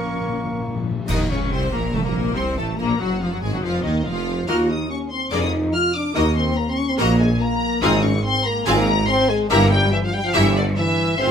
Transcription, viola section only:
0.00 0.84 A#3 soft
0.00 0.84 C#4 medium
1.08 1.16 D#4 medium
1.30 1.51 C#4 medium
1.51 1.73 C4 medium
1.73 1.81 A#3 medium
1.95 2.05 A3 medium
2.05 2.36 A#3 medium
2.37 2.58 C4 medium
2.58 2.79 A3 medium
2.79 3.00 A#3 medium
3.01 3.21 F#3 medium
3.21 3.26 F3 medium
3.32 3.42 F#3 medium
3.42 3.53 G#3 medium
3.52 3.63 F#3 medium
3.62 3.84 F3 medium
3.84 3.92 D#3 medium
4.05 4.46 F3 medium
4.47 4.67 A#3 medium
4.47 4.67 F#4 medium
5.31 5.51 A#3 medium
5.31 5.51 G#4 medium
6.15 6.34 A#3 medium
6.15 6.34 F#4 medium
6.98 7.18 A#3 medium
6.98 7.18 F#4 medium
7.82 8.02 C4 medium
7.82 8.02 F4 medium
8.66 8.86 C4 medium
8.66 8.86 F4 medium
9.50 9.70 E4 medium
9.50 9.70 G4 medium
10.34 10.54 E4 medium
10.34 10.54 G4 medium
11.19 11.30 C4 medium
11.19 11.30 F4 medium

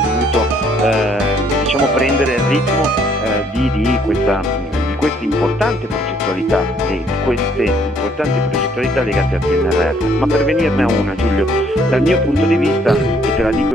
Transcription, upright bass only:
0.03 0.50 D2 medium
0.61 1.08 A1 medium
1.20 1.67 G1 medium
1.79 2.26 D2 medium
2.38 2.85 C2 loud
2.97 3.44 G1 medium
3.56 4.03 C2 medium
4.13 4.61 G1 medium
4.72 5.19 D2 medium
5.31 5.78 A1 medium
5.90 6.37 A1 medium
6.48 6.73 B1 medium
6.78 7.03 A1 medium
7.07 7.54 G1 loud
7.66 8.13 D2 medium
8.24 8.48 C2 medium
8.53 8.79 A1 medium
8.83 9.08 B1 medium
9.12 9.37 C2 medium
9.42 9.89 D2 medium
10.01 10.48 A1 medium
10.59 11.06 G1 loud
11.18 11.65 D2 medium
11.76 12.23 C2 loud
12.34 12.82 G2 medium
12.94 13.41 C2 medium
13.53 13.71 G1 medium

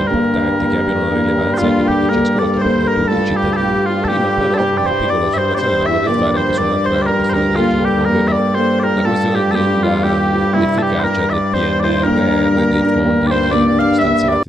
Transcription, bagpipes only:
0.00 14.43 G2 medium
0.00 14.43 G3 medium
0.07 1.54 A#4 medium
1.54 1.88 F4 medium
1.54 1.58 C5 medium
1.88 2.09 G4 medium
2.09 2.39 A#4 loud
2.39 2.61 D5 medium
2.61 2.88 C5 medium
2.88 3.08 A#4 medium
3.08 3.36 A4 medium
3.36 3.53 G4 medium
3.53 3.86 G4 medium
3.53 3.56 A4 medium
3.86 4.04 F4 medium
4.04 4.54 G4 medium
4.04 4.08 A4 medium
4.54 4.78 G4 medium
4.54 4.58 A4 medium
4.78 4.86 D5 medium
4.86 5.10 C5 loud
5.10 5.34 D5 loud
5.34 5.38 E5 medium
5.38 5.54 C5 medium
5.54 5.58 D5 medium
5.58 5.86 C5 medium
5.86 6.07 E5 loud
6.07 6.36 D5 medium
6.36 6.57 C5 medium
6.57 6.86 D5 loud
6.86 7.02 C5 medium
7.02 7.06 D5 medium
7.06 7.30 A#4 medium
7.30 7.56 A#4 medium
7.30 7.34 C5 medium
7.56 7.85 F4 loud
7.85 8.05 G4 medium
8.05 8.28 A#4 loud
8.28 8.32 E5 medium
8.32 8.54 D5 medium
8.54 8.79 C5 medium
8.79 8.83 D5 medium
8.83 9.05 A#4 medium
9.05 9.35 A4 medium
9.35 9.51 G4 medium
9.51 9.83 G4 medium
9.51 9.55 A4 medium
9.83 10.03 F4 medium
10.03 10.53 G4 medium
10.53 10.78 E4 medium
10.78 10.82 A4 medium
10.82 11.00 G4 medium
11.00 11.04 C5 medium
11.04 11.30 A#4 medium
11.30 11.54 D5 medium
11.30 11.33 E5 medium
11.54 11.79 C5 medium
11.79 11.84 D5 medium
11.84 12.03 C5 medium
12.03 13.27 A#4 medium
13.27 13.51 C5 medium
13.27 13.31 D5 medium
13.51 13.79 D5 loud
13.79 13.99 F5 loud
13.99 14.29 E5 loud
14.29 14.43 D5 medium

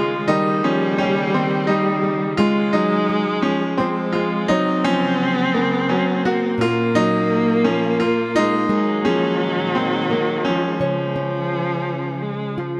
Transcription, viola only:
0.00 0.30 G#3 medium
0.28 2.39 G3 loud
2.38 3.79 G#3 loud
3.79 4.50 G#3 medium
4.48 6.59 C4 loud
6.59 8.72 A#3 loud
8.71 10.82 F#3 loud
10.81 12.24 F3 medium
12.22 12.61 G#3 medium
12.59 12.79 F3 medium

